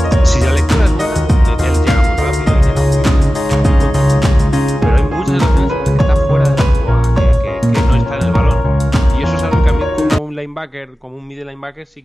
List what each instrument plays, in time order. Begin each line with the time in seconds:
Already playing: glass harmonica F4
0.04 grand piano D#5
0.11 analog synth bass D#2, glass harmonica D#4 F#4 A#4, tine electric piano D#4 F4 F#4 A#4 D#5, grand piano C#5, kick, shaker
0.27 closed hi-hat, shaker
0.41 analog synth bass D#2, tine electric piano D#4 F4 F#4 A#4 D#5, open hi-hat, shaker
0.57 closed hi-hat, shaker
0.70 analog synth bass D#3, tine electric piano D#4 F4 F#4 A#4 D#5, kick, snare, clap, shaker
0.86 closed hi-hat, shaker
0.99 tine electric piano D#4 F4 F#4 A#4 F#5, grand piano D#5, open hi-hat, shaker
1.16 analog synth bass D#2, closed hi-hat, shaker
1.29 tine electric piano D#4 F4 F#4 A#4 D#5, kick, shaker
1.45 closed hi-hat, shaker
1.59 analog synth bass D#2, tine electric piano D#4 F4 F#4 A#4 F5, open hi-hat, shaker
1.75 closed hi-hat, shaker
1.87 tine electric piano D#4 F4 F#4 A#4 D#5, grand piano F5, kick, snare, clap, shaker
2.04 closed hi-hat, shaker
2.18 analog synth bass D2, tine electric piano D#4 F4 F#4 A#4 D#5, open hi-hat, shaker
2.33 closed hi-hat, shaker
2.46 analog synth bass C#2, glass harmonica G#3 C#5, tine electric piano D#4 F4 G#4 C#5 D#5, grand piano D#5, kick, shaker
2.63 closed hi-hat, shaker
2.77 analog synth bass C#2, tine electric piano D#4 F4 G#4 C#5 D#5, open hi-hat, shaker
2.92 closed hi-hat, shaker
3.05 analog synth bass C#3, tine electric piano D#4 F4 G#4 C#5 D#5, kick, snare, clap, shaker
3.22 closed hi-hat, shaker
3.35 tine electric piano D#4 F4 G#4 C#5 D#5, open hi-hat, shaker
3.51 analog synth bass C#2, clap, closed hi-hat, shaker
3.65 analog synth bass C#3, tine electric piano D#4 F4 G#4 C#5 D#5, kick, shaker
3.80 closed hi-hat, shaker
3.94 analog synth bass C#2, tine electric piano D#4 F4 G#4 C#5 D#5, open hi-hat, shaker
4.10 closed hi-hat, shaker
4.23 analog synth bass C#2, tine electric piano D#4 F4 G#4 C#5 D#5, kick, snare, clap, shaker
4.39 analog synth bass C#2, closed hi-hat, shaker
4.53 analog synth bass C#3, tine electric piano D#4 F4 G#4 C#5 D#5 G#5, open hi-hat, shaker
4.69 closed hi-hat, shaker
4.82 analog synth bass C#2, tine electric piano C#4 F4 G#4 C#5, grand piano G#4, kick
4.98 closed hi-hat
5.11 tine electric piano C#4 F4 G#4 C#5, grand piano G#4
5.27 analog synth bass C#3, closed hi-hat
5.40 analog synth bass C#3, tine electric piano C#4 F4 G#4 C#5, grand piano A#4, kick, snare, clap
5.57 analog synth bass C#3, closed hi-hat
5.70 tine electric piano C#4 F4 G#4 C#5, grand piano B4
5.86 analog synth bass C#2, closed hi-hat
5.99 analog synth bass D#2, tine electric piano C#4 F4 G#4 C#5, grand piano C#5, kick
6.16 closed hi-hat
6.29 analog synth bass C#2, tine electric piano C#4 F4 G#4 C#5
6.45 closed hi-hat
6.58 tine electric piano C#4 F4 G#4 C#5, grand piano B4, kick, snare, clap
6.75 closed hi-hat
6.87 analog synth bass A#1, tine electric piano C#4 F4 A#4 C#5, grand piano A#4
7.04 closed hi-hat
7.16 grand piano C#5, kick
7.33 closed hi-hat
7.47 tine electric piano C#4 F4 A#4 D#5
7.62 analog synth bass A#2, closed hi-hat
7.75 analog synth bass A#2, tine electric piano C#4 F4 A#4 C#5, grand piano A#4, kick, snare, clap
7.92 analog synth bass A#2, closed hi-hat
8.06 tine electric piano C#4 F4 A#4 C#5
8.21 analog synth bass F2, closed hi-hat
8.33 analog synth bass A#1, tine electric piano C#4 F4 A#4 C#5, grand piano A#4, kick
8.51 closed hi-hat
8.64 analog synth bass C#2, tine electric piano C#4 F4 A#4 C#5
8.80 closed hi-hat
8.93 tine electric piano C#4 F4 A#4 C#5, kick, snare, clap
9.10 closed hi-hat
9.23 analog synth bass E2, tine electric piano C#4 F4 A#4 C#5
9.39 closed hi-hat
9.51 analog synth bass D#2, tine electric piano D#4 F4 F#4 A#4, grand piano A#4, kick
9.68 closed hi-hat
9.81 tine electric piano D#4 F4 F#4 C#5, grand piano C#5
9.98 analog synth bass D#3, closed hi-hat
10.10 analog synth bass D#3, tine electric piano D#4 F4 F#4 C#5, grand piano D#5, kick, snare, clap